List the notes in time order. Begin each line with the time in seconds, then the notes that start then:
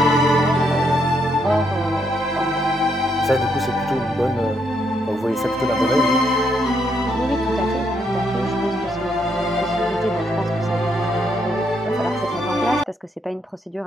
Already playing: F1 D4 A4 B5
0.54 G4 A5
1.00 F4
1.47 G1 E4 C5 G5
2.43 E4
3.41 D4 B4
4.37 A3 C4 A5
5.32 C2 C4 E4 C5 C6
5.78 D5
6.22 A4 E5
6.66 B3 G4 B5
7.10 A3 E4 A5
7.53 F4
7.98 B1 G3 G4 E5 G5
8.42 E4
8.86 A1 F3 F4 D5 F5
9.29 F4 G4
9.74 A4 C5
10.16 E3 G4 E5
10.57 F3 F4 C5 F5
11.02 A4 D5
11.46 A3 A5
11.90 B3 B5
12.12 C4 C6
12.31 G#1 D4 F4 F#4 C5 D6
12.73 D#4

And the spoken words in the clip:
y a un accord, hors, euh, hors juge. Et ça, du coup, c'est plutôt une bonne. Euh, vous voyez ça plutôt d'un bon oeil, vous? Oui, oui, tout à fait, tout à fait. Je pense que c'est une possibilité. Bon, je pense que c'est. Il va falloir que ça se mette en place parce que c'est pas une procédure